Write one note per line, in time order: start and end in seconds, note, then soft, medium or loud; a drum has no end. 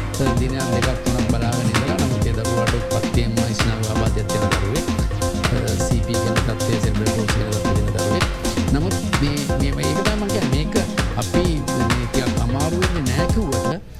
0.00 0.16 G#2 medium
0.00 13.72 F3 medium
0.00 13.72 C4 medium
0.00 13.72 C5 medium
0.00 2.20 D#5 medium
0.14 0.24 F2 medium
0.14 cross-stick medium
0.14 open hi-hat loud
0.14 ride medium
0.14 shaker medium
0.14 shekere medium
0.26 0.39 F2 medium
0.26 0.32 C4 loud
0.26 0.32 F4 medium
0.26 0.32 C5 loud
0.26 kick medium
0.26 snare medium
0.26 closed hi-hat medium
0.26 shekere soft
0.37 0.51 D#3 loud
0.37 kick loud
0.37 closed hi-hat medium
0.37 ride medium
0.37 shekere soft
0.37 shaker medium
0.49 0.58 F2 medium
0.49 cross-stick medium
0.49 closed hi-hat soft
0.60 0.70 F3 medium
0.60 0.70 C4 medium
0.60 0.70 F4 medium
0.60 0.70 C5 loud
0.60 open hi-hat loud
0.60 ride medium
0.60 shekere medium
0.60 shaker medium
0.72 0.81 F2 medium
0.72 0.78 C4 medium
0.72 0.78 F4 medium
0.72 0.78 C5 medium
0.72 snare soft
0.72 closed hi-hat medium
0.72 low conga medium
0.72 shekere medium
0.83 0.87 G#2 medium
0.83 kick loud
0.83 cross-stick medium
0.83 snare loud
0.83 clap loud
0.83 closed hi-hat medium
0.83 ride medium
0.83 shaker medium
0.83 shekere soft
0.95 snare soft
0.95 closed hi-hat soft
1.06 1.13 F3 medium
1.06 1.13 C4 medium
1.06 1.13 F4 medium
1.06 1.13 C5 medium
1.06 kick medium
1.06 snare medium
1.06 open hi-hat loud
1.06 ride medium
1.06 shekere loud
1.06 shaker medium
1.19 1.31 F2 medium
1.19 cross-stick medium
1.19 snare medium
1.19 closed hi-hat soft
1.19 shekere medium
1.29 1.33 D#3 loud
1.29 kick loud
1.29 closed hi-hat medium
1.29 high tom medium
1.29 ride medium
1.29 shaker medium
1.29 shekere soft
1.42 1.51 G#2 medium
1.42 snare medium
1.42 closed hi-hat soft
1.52 1.66 D#3 medium
1.52 1.59 C4 medium
1.52 1.59 F4 medium
1.52 1.59 C5 medium
1.52 cross-stick medium
1.52 open hi-hat loud
1.52 ride medium
1.52 shekere medium
1.52 shaker medium
1.65 1.74 F2 medium
1.65 snare soft
1.65 mid tom medium
1.65 low conga medium
1.65 shaker medium
1.65 shekere soft
1.75 1.82 F2 medium
1.75 snare loud
1.75 snare medium
1.75 clap loud
1.75 closed hi-hat medium
1.75 ride medium
1.75 shaker medium
1.75 shekere soft
1.87 1.94 F2 medium
1.87 1.97 C4 medium
1.87 1.97 F4 medium
1.87 1.97 C5 medium
1.87 cross-stick medium
1.87 snare medium
1.87 clap soft
1.87 closed hi-hat soft
1.98 2.09 F2 loud
1.98 snare loud
1.98 open hi-hat loud
1.98 ride medium
1.98 low conga medium
1.98 shaker medium
1.98 shekere medium
2.11 2.20 G#3 medium
2.11 closed hi-hat medium
2.11 mid tom medium
2.11 low conga medium
2.11 shekere medium
2.22 2.35 F2 loud
2.22 9.59 F5 medium
2.22 kick loud
2.22 closed hi-hat medium
2.22 ride medium
2.22 shekere soft
2.22 shaker loud
2.34 2.38 F1 medium
2.34 cross-stick medium
2.34 closed hi-hat soft
2.44 2.55 F2 medium
2.44 2.55 C4 medium
2.44 2.55 F4 medium
2.44 2.55 C5 loud
2.44 open hi-hat loud
2.44 ride medium
2.44 shaker medium
2.44 shekere loud
2.57 2.63 C4 medium
2.57 2.63 F4 medium
2.57 2.63 C5 medium
2.57 closed hi-hat medium
2.57 low conga loud
2.57 shekere medium
2.67 2.72 F1 medium
2.67 kick loud
2.67 cross-stick medium
2.67 snare loud
2.67 clap loud
2.67 closed hi-hat medium
2.67 ride medium
2.67 shekere soft
2.67 shaker medium
2.80 closed hi-hat soft
2.91 3.01 G#2 medium
2.91 2.97 C4 medium
2.91 2.97 F4 medium
2.91 2.97 C5 medium
2.91 open hi-hat loud
2.91 ride medium
2.91 shaker medium
2.91 shekere medium
3.03 3.09 F3 loud
3.03 cross-stick medium
3.03 snare medium
3.03 closed hi-hat soft
3.03 shekere medium
3.14 3.21 F2 loud
3.14 kick loud
3.14 closed hi-hat medium
3.14 ride medium
3.14 shaker medium
3.14 shekere soft
3.26 low conga medium
3.37 3.47 F2 medium
3.37 3.43 C4 medium
3.37 3.43 F4 medium
3.37 3.43 C5 medium
3.37 cross-stick medium
3.37 snare medium
3.37 open hi-hat loud
3.37 ride medium
3.37 shaker medium
3.37 shekere loud
3.49 low conga medium
3.49 shekere medium
3.60 3.85 G#2 medium
3.60 kick loud
3.60 snare loud
3.60 clap loud
3.60 closed hi-hat medium
3.60 ride medium
3.60 shaker medium
3.60 shekere soft
3.72 cross-stick medium
3.83 3.93 F2 medium
3.83 open hi-hat loud
3.83 ride medium
3.83 shekere medium
3.83 shaker medium
3.95 4.08 F2 medium
3.95 4.01 C4 loud
3.95 4.01 F4 medium
3.95 4.01 C5 loud
3.95 kick medium
3.95 snare medium
3.95 closed hi-hat medium
3.95 shekere medium
4.06 4.20 D#3 loud
4.06 kick loud
4.06 cross-stick medium
4.06 closed hi-hat medium
4.06 ride medium
4.06 shekere soft
4.06 shaker medium
4.19 4.28 F2 medium
4.19 closed hi-hat soft
4.29 4.40 F3 medium
4.29 4.39 C4 medium
4.29 4.39 F4 medium
4.29 4.39 C5 loud
4.29 open hi-hat loud
4.29 ride medium
4.29 shaker medium
4.29 shekere loud
4.41 4.51 F2 medium
4.41 4.47 C4 medium
4.41 4.47 F4 medium
4.41 4.47 C5 medium
4.41 cross-stick medium
4.41 snare soft
4.41 closed hi-hat medium
4.41 low conga loud
4.41 shekere medium
4.52 4.57 G#2 medium
4.52 kick loud
4.52 snare loud
4.52 clap loud
4.52 closed hi-hat medium
4.52 ride medium
4.52 shaker loud
4.52 shekere soft
4.65 snare soft
4.65 closed hi-hat soft
4.76 4.80 F1 medium
4.76 4.82 C4 medium
4.76 4.82 F4 medium
4.76 4.82 C5 medium
4.76 cross-stick medium
4.76 snare medium
4.76 open hi-hat loud
4.76 ride medium
4.76 shekere medium
4.76 shaker medium
4.88 5.00 F2 medium
4.88 snare medium
4.88 closed hi-hat soft
4.88 shekere medium
4.99 5.03 D#3 loud
4.99 kick loud
4.99 closed hi-hat medium
4.99 ride medium
4.99 shekere soft
4.99 shaker medium
5.11 5.20 G#2 loud
5.11 cross-stick medium
5.22 5.29 F2 loud
5.22 5.28 C4 medium
5.22 5.28 F4 medium
5.22 5.28 C5 medium
5.22 open hi-hat loud
5.22 ride medium
5.22 shaker medium
5.22 shekere medium
5.34 5.43 F2 medium
5.34 low conga loud
5.34 shekere medium
5.44 5.52 F2 medium
5.44 kick loud
5.44 cross-stick medium
5.44 snare loud
5.44 clap loud
5.44 closed hi-hat medium
5.44 ride medium
5.44 shaker medium
5.44 shekere soft
5.57 5.61 F2 loud
5.57 clap soft
5.67 5.78 F2 loud
5.67 open hi-hat loud
5.67 open hi-hat medium
5.67 ride medium
5.67 low conga medium
5.67 shekere medium
5.80 5.84 C3 medium
5.80 5.86 C4 loud
5.80 5.86 F4 medium
5.80 5.86 C5 loud
5.80 kick medium
5.80 cross-stick medium
5.80 closed hi-hat medium
5.80 closed hi-hat soft
5.80 shekere medium
5.91 6.05 F2 loud
5.91 kick loud
5.91 closed hi-hat medium
5.91 ride medium
5.91 shaker loud
5.91 shekere soft
6.03 6.07 F1 medium
6.03 closed hi-hat soft
6.14 6.24 F2 medium
6.14 6.24 C4 medium
6.14 6.24 F4 medium
6.14 6.24 C5 loud
6.14 cross-stick medium
6.14 open hi-hat loud
6.14 ride medium
6.14 shekere loud
6.14 shaker medium
6.26 6.32 C4 medium
6.26 6.32 F4 medium
6.26 6.32 C5 medium
6.26 closed hi-hat medium
6.26 low conga loud
6.26 shekere medium
6.37 6.41 F1 medium
6.37 kick loud
6.37 snare loud
6.37 clap loud
6.37 closed hi-hat medium
6.37 ride medium
6.37 shaker medium
6.37 shekere soft
6.50 cross-stick medium
6.50 closed hi-hat soft
6.60 6.70 G#2 medium
6.60 6.66 C4 medium
6.60 6.66 F4 medium
6.60 6.66 C5 medium
6.60 open hi-hat loud
6.60 ride medium
6.60 shaker medium
6.60 shekere loud
6.72 6.78 F3 loud
6.72 snare medium
6.72 closed hi-hat soft
6.72 shekere medium
6.83 6.90 F2 loud
6.83 kick loud
6.83 cross-stick medium
6.83 closed hi-hat medium
6.83 ride medium
6.83 shekere soft
6.83 shaker loud
6.95 snare soft
6.95 clap soft
6.95 low conga medium
7.06 7.16 F2 medium
7.06 7.13 C4 medium
7.06 7.13 F4 medium
7.06 7.13 C5 medium
7.06 snare medium
7.06 open hi-hat loud
7.06 ride medium
7.06 shaker medium
7.06 shekere loud
7.19 cross-stick medium
7.19 low conga loud
7.19 shekere medium
7.29 7.54 G#2 medium
7.29 kick loud
7.29 snare loud
7.29 clap loud
7.29 closed hi-hat medium
7.29 ride medium
7.29 shaker medium
7.52 7.63 F2 medium
7.52 cross-stick medium
7.52 open hi-hat loud
7.52 ride medium
7.52 shekere medium
7.52 shaker medium
7.65 7.77 F2 medium
7.65 7.70 C4 loud
7.65 7.70 F4 medium
7.65 7.70 C5 loud
7.65 kick medium
7.65 snare medium
7.65 closed hi-hat medium
7.65 shekere medium
7.75 7.89 D#3 loud
7.75 kick loud
7.75 closed hi-hat medium
7.75 ride medium
7.75 shekere soft
7.75 shaker medium
7.88 7.97 F2 medium
7.88 cross-stick medium
7.88 closed hi-hat soft
7.99 8.09 F3 medium
7.99 8.09 C4 medium
7.99 8.09 F4 medium
7.99 8.09 C5 loud
7.99 open hi-hat loud
7.99 ride medium
7.99 shaker medium
7.99 shekere loud
8.11 8.20 F2 medium
8.11 8.16 C4 medium
8.11 8.16 F4 medium
8.11 8.16 C5 medium
8.11 snare soft
8.11 closed hi-hat soft
8.11 low conga loud
8.11 shekere medium
8.21 8.26 G#2 medium
8.21 kick loud
8.21 cross-stick medium
8.21 snare loud
8.21 clap loud
8.21 closed hi-hat medium
8.21 ride medium
8.21 shekere soft
8.21 shaker medium
8.34 snare soft
8.34 closed hi-hat soft
8.44 8.49 F1 medium
8.44 8.51 C4 medium
8.44 8.51 F4 medium
8.44 8.51 C5 medium
8.44 snare loud
8.44 snare medium
8.44 open hi-hat loud
8.44 ride medium
8.44 shekere loud
8.44 shaker medium
8.57 8.69 F2 medium
8.57 cross-stick medium
8.57 snare medium
8.57 closed hi-hat soft
8.57 shekere medium
8.67 8.72 D#3 loud
8.67 kick loud
8.67 closed hi-hat medium
8.67 ride medium
8.67 shekere soft
8.67 shaker medium
8.79 8.89 G#2 loud
8.79 snare soft
8.91 8.98 F#2 loud
8.91 8.97 C4 medium
8.91 8.97 F4 medium
8.91 8.97 C5 medium
8.91 cross-stick medium
8.91 open hi-hat loud
8.91 ride medium
8.91 shekere loud
8.91 shaker medium
9.03 9.09 F2 medium
9.03 low conga loud
9.03 shekere medium
9.14 9.18 C3 loud
9.14 kick loud
9.14 snare loud
9.14 clap loud
9.14 closed hi-hat medium
9.14 ride medium
9.14 shaker medium
9.26 9.32 G#2 loud
9.26 cross-stick medium
9.26 clap soft
9.37 9.44 F3 medium
9.37 open hi-hat medium
9.37 open hi-hat loud
9.37 ride medium
9.37 low conga medium
9.37 shekere loud
9.49 9.55 F2 medium
9.49 9.55 C4 loud
9.49 9.55 F4 medium
9.49 9.55 C5 loud
9.49 kick medium
9.49 closed hi-hat medium
9.49 closed hi-hat soft
9.49 shekere medium
9.60 9.74 F2 loud
9.60 13.72 G#5 medium
9.60 kick loud
9.60 closed hi-hat medium
9.60 ride medium
9.60 shaker medium
9.60 shekere soft
9.73 9.76 F1 medium
9.73 cross-stick medium
9.73 closed hi-hat soft
9.83 9.93 F2 medium
9.83 9.93 C4 medium
9.83 9.93 F4 medium
9.83 9.93 C5 loud
9.83 open hi-hat loud
9.83 ride medium
9.83 shekere medium
9.83 shaker medium
9.95 10.01 C4 medium
9.95 10.01 F4 medium
9.95 10.01 C5 medium
9.95 closed hi-hat medium
9.95 low conga medium
9.95 shekere medium
10.06 10.10 F1 medium
10.06 kick loud
10.06 cross-stick medium
10.06 snare loud
10.06 clap loud
10.06 closed hi-hat medium
10.06 ride medium
10.06 shaker medium
10.19 closed hi-hat soft
10.29 10.40 G#2 medium
10.29 10.36 C4 medium
10.29 10.36 F4 medium
10.29 10.36 C5 medium
10.29 open hi-hat loud
10.29 ride medium
10.29 shekere medium
10.29 shaker medium
10.42 10.48 F3 loud
10.42 cross-stick medium
10.42 snare medium
10.42 closed hi-hat soft
10.42 shekere medium
10.53 10.59 F2 loud
10.53 kick loud
10.53 closed hi-hat medium
10.53 ride medium
10.53 shaker medium
10.53 shekere soft
10.65 low conga medium
10.76 10.86 F2 medium
10.76 10.82 C4 medium
10.76 10.82 F4 medium
10.76 10.82 C5 medium
10.76 cross-stick medium
10.76 snare medium
10.76 open hi-hat loud
10.76 ride medium
10.76 shekere medium
10.76 shaker medium
10.88 low conga medium
10.88 shekere medium
10.98 11.23 G#2 medium
10.98 kick loud
10.98 snare loud
10.98 clap loud
10.98 closed hi-hat medium
10.98 ride medium
10.98 shekere soft
10.98 shaker medium
11.11 cross-stick medium
11.22 11.32 F2 medium
11.22 open hi-hat loud
11.22 ride medium
11.22 shekere medium
11.22 shaker medium
11.34 11.46 F2 medium
11.34 11.39 C4 loud
11.34 11.39 F4 medium
11.34 11.39 C5 loud
11.34 kick medium
11.34 snare medium
11.34 closed hi-hat soft
11.34 shekere medium
11.45 11.59 D#3 loud
11.45 kick loud
11.45 cross-stick medium
11.45 closed hi-hat medium
11.45 ride medium
11.45 shekere soft
11.45 shaker medium
11.57 11.66 F2 medium
11.57 closed hi-hat soft
11.67 11.78 F3 medium
11.67 11.78 C4 medium
11.67 11.78 F4 medium
11.67 11.78 C5 loud
11.67 open hi-hat loud
11.67 ride medium
11.67 shaker medium
11.67 shekere medium
11.80 11.89 F2 medium
11.80 11.86 C4 medium
11.80 11.86 F4 medium
11.80 11.86 C5 medium
11.80 cross-stick medium
11.80 snare soft
11.80 closed hi-hat medium
11.80 low conga medium
11.80 shekere medium
11.91 11.95 G#2 medium
11.91 kick loud
11.91 snare loud
11.91 clap loud
11.91 closed hi-hat medium
11.91 ride medium
11.91 shaker medium
12.03 snare soft
12.03 closed hi-hat soft
12.13 12.18 F1 medium
12.13 12.20 C4 medium
12.13 12.20 F4 medium
12.13 12.20 C5 medium
12.13 cross-stick medium
12.13 snare medium
12.13 open hi-hat loud
12.13 ride medium
12.13 shaker medium
12.13 shekere loud
12.26 12.39 F2 medium
12.26 snare medium
12.26 closed hi-hat soft
12.26 shekere soft
12.37 12.41 D#3 loud
12.37 kick loud
12.37 closed hi-hat medium
12.37 ride medium
12.37 shekere soft
12.37 shaker medium
12.49 12.58 G#2 medium
12.49 cross-stick medium
12.60 12.67 F2 loud
12.60 12.66 C4 medium
12.60 12.66 F4 medium
12.60 12.66 C5 medium
12.60 open hi-hat loud
12.60 ride medium
12.60 shaker medium
12.60 shekere medium
12.72 12.81 F2 medium
12.72 low conga medium
12.72 shekere medium
12.83 12.90 F2 medium
12.83 kick loud
12.83 cross-stick medium
12.83 snare loud
12.83 clap loud
12.83 closed hi-hat medium
12.83 ride medium
12.83 shaker medium
12.83 shekere soft
12.95 12.99 F2 loud
12.95 clap soft
13.06 13.16 F2 loud
13.06 open hi-hat medium
13.06 open hi-hat loud
13.06 ride medium
13.06 low conga medium
13.06 shekere medium
13.19 13.22 C3 medium
13.19 13.24 C4 loud
13.19 13.24 F4 medium
13.19 13.24 C5 loud
13.19 kick medium
13.19 cross-stick medium
13.19 closed hi-hat medium
13.19 closed hi-hat soft
13.19 shekere medium
13.29 13.43 F2 loud
13.29 kick loud
13.29 closed hi-hat medium
13.29 ride medium
13.29 shekere soft
13.29 shaker medium
13.42 13.45 F1 medium
13.42 closed hi-hat soft
13.52 13.63 F2 medium
13.52 13.62 C4 medium
13.52 13.62 F4 medium
13.52 13.62 C5 loud
13.52 cross-stick medium
13.52 open hi-hat loud
13.52 ride medium
13.52 shaker medium
13.52 shekere medium
13.65 13.70 C4 medium
13.65 13.70 F4 medium
13.65 13.70 C5 medium
13.65 closed hi-hat medium
13.65 low conga medium
13.65 shekere medium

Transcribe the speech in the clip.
දිනයක් දෙකත් වනක් බලාගෙන ඉඳලා නමුත් ඒ දරුවට උපත්තියෙන්ම ස්නාව ආබාධයක්ත්යන දරුවෙක් සීපීකන තත්වය සෙරබිට පෝසිකන තත්ව දෙන දරුවෙක්. නමුත් මේ ඒකතයි මං කියන මේක අපි තියක් අමාරුවෙන්නේ නෑකිව්වට